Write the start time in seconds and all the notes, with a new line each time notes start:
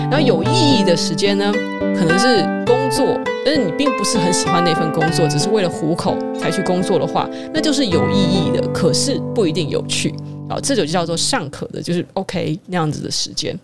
Already playing: D3 G4
0.17 G3 B3
0.43 B2 A4
0.71 G3 D4
1.25 G3 D4
1.53 B4
1.81 G3 D4
2.09 B3 G4
2.37 G3 D4
2.66 C3 A4
2.96 A3 C4
3.25 A3 B4
3.55 A3 C4
3.86 C5
4.15 A3 C4 A4
4.45 C4 G4
4.76 A3 C4
5.01 G4
5.07 D3 F#4
5.40 A3 C4
5.73 A3
6.08 A3 C4
6.42 E4
6.80 A3 C4
7.19 C4
7.56 A3 C4
7.91 G2 B3
8.02 D3
8.12 B3
8.23 D4
8.35 G4
8.45 B4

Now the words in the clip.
然后有意义的时间呢，可能是工作，但是你并不是很喜欢那份工作，只是为了糊口才去工作的话，那就是有意义的，可是不一定有趣。好，这就叫做尚可的，就是 OK 那样子的时间。